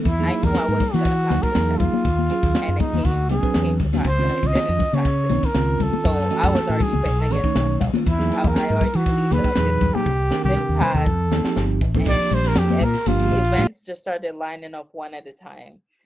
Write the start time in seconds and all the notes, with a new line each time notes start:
0.05 E2 E4, kick, ride
0.19 F#3 A#3 D#4 G#4
0.30 hi-hat pedal, ride
0.43 E2 A#4, kick, ride, low conga
0.55 snare, ride
0.68 G#2
0.80 kick, hi-hat pedal, ride, low conga
0.94 E3 F#4, snare, ride, high conga
1.05 kick, ride
1.30 D#2 F#3 A#3 D#4 F#4, hi-hat pedal, ride, high conga
1.43 A#4, kick, ride
1.54 E2 F#3 A#3 D#4 G#4, snare, ride
1.78 E2 F4, kick, hi-hat pedal, ride, low conga
1.92 muted fretless electric bass stroke, high conga
2.05 D#2, kick, ride
2.19 high conga
2.30 F#3 C#4 F4 G#4, hi-hat pedal, ride
2.43 D#2, kick, ride
2.55 snare, ride
2.68 F#2
2.79 D#4, kick, hi-hat pedal, ride, high conga, low conga
2.93 D#2, snare, high conga
3.05 D2 F#4, kick, ride
3.29 C2 F#3 C4 D4 G#4, hi-hat pedal, ride, high conga
3.42 F#3 C4 D4 B4, kick
3.54 E2, snare, ride
3.79 D2, kick, hi-hat pedal, ride, low conga
3.93 F#3 C4 D4 F#4, snare, ride, high conga
4.04 C#2, kick, ride
4.08 C5
4.18 D#3 C4 C#4 F4, snare
4.29 hi-hat pedal, ride
4.42 C#2, kick, ride, low conga
4.47 D#5
4.55 snare, ride
4.69 F2
4.79 kick, hi-hat pedal, ride, low conga
4.93 C#3 C#5, ride, high conga
5.05 kick, ride
5.29 C2 D#3 C4 C#4 D#4, hi-hat pedal, ride, high conga
5.43 A#4, kick, ride
5.54 C#2 D#3 C4 C#4 F4, snare, ride
5.80 C#2 A4, kick, hi-hat pedal, ride, low conga
5.93 high conga
6.05 F#2, kick, ride
6.19 snare
6.30 E3 A3 C#4 F#4, hi-hat pedal, ride
6.43 F#2, kick, ride, low conga
6.55 snare, ride
6.69 A2
6.80 G#4, kick, hi-hat pedal, ride, low conga
6.93 C#2, high conga
7.05 B1, kick, ride
7.20 A4
7.30 A1 D#3 A3 C#4 G#4 C#5, hi-hat pedal, ride
7.43 D#3 A3 C#4 D#4, kick
7.55 B1, snare, ride
7.81 B1, kick, hi-hat pedal, ride, low conga
7.93 D#3 A3 C#4 F4, ride, high conga
8.06 E2 E4, kick, ride
8.18 F#3 A#3 D#4 G#4, snare
8.32 hi-hat pedal, ride
8.44 E2 A#4, kick, ride, low conga
8.56 snare, ride
8.70 G#2
8.81 kick, hi-hat pedal, ride, low conga
8.94 E3 F#4, ride
9.06 kick, ride
9.30 D#2 F#3 A#3 D#4 G#4 B4, hi-hat pedal, ride, high conga
9.44 kick, ride
9.55 E2 A#2 F#3 D#4 G#4, snare, ride
9.81 E2, kick, hi-hat pedal, ride, low conga
9.95 G4, muted fretless electric bass stroke, high conga
10.06 C2, kick
10.31 D#3 C4 D4 A#4, snare, hi-hat pedal
10.44 C2 G4, high tom, low conga
10.56 mid tom
10.69 D#2
10.81 C5, hi-hat pedal, mid tom, high conga, low conga
10.94 D#2 A4, mid tom
11.06 F2, kick
11.31 D#2 F3 C4 D#4 A4, snare, hi-hat pedal, high conga
11.44 F3 C4 D#4 G4, muted fretless electric bass stroke, snare
11.56 G1, snare
11.81 A1, kick, hi-hat pedal
11.95 F3 C4 D#4 A4, kick, high conga
12.05 A#1 F3 A#3 D4 G4 D5, kick, crash
12.19 muted fretless electric bass stroke, snare, ride
12.31 A#1, hi-hat pedal, low conga
12.35 C5
12.44 A#4, snare, ride
12.56 F2 G4, snare, hi-hat pedal, ride
12.68 ride, high conga
12.80 A#2 A#4, kick, hi-hat pedal, low conga
12.94 snare, ride
13.06 G1 F3 A#3 D4 F4 G4, hi-hat pedal, ride, high conga
13.19 ride
13.31 A#1, hi-hat pedal
13.44 ride
13.57 A#2 F3 A#3 D4 G4, hi-hat pedal, ride